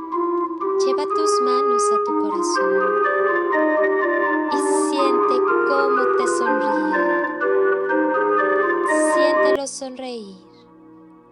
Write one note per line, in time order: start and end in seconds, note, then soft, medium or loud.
0.13 0.43 F4 medium
0.62 0.92 G4 medium
1.11 1.94 G#4 medium
2.08 2.29 D#4 medium
2.33 2.53 F4 soft
2.56 2.77 G4 medium
2.56 2.86 C5 medium
2.81 3.02 G#4 medium
3.04 3.25 G4 medium
3.04 3.35 D5 medium
3.29 3.50 F4 medium
3.53 3.74 D#4 medium
3.53 3.83 D#5 medium
3.77 3.98 G4 medium
4.02 4.23 F4 medium
4.02 4.32 D5 medium
4.27 4.48 D#4 medium
4.51 4.72 D4 medium
4.51 4.81 G4 medium
4.74 4.95 D#4 soft
4.99 5.20 F4 medium
4.99 5.30 G#4 medium
5.24 5.45 G4 medium
5.48 5.70 F4 medium
5.48 5.78 A#4 medium
5.73 5.94 G#4 medium
5.97 6.18 G4 medium
5.97 6.27 B4 medium
6.21 6.42 F4 medium
6.46 6.66 D4 medium
6.46 6.76 C5 medium
6.70 6.90 D#4 medium
6.93 7.23 F4 medium
6.93 7.23 D5 medium
7.42 7.72 G4 medium
7.42 7.71 B4 medium
7.90 8.11 D#4 medium
7.90 8.20 C5 medium
8.15 8.35 G#4 medium
8.39 8.60 G4 medium
8.39 8.69 D5 medium
8.64 8.84 F4 soft
8.89 9.09 D#4 medium
8.89 9.55 D#5 medium
9.13 9.33 F4 medium
9.37 9.55 G4 medium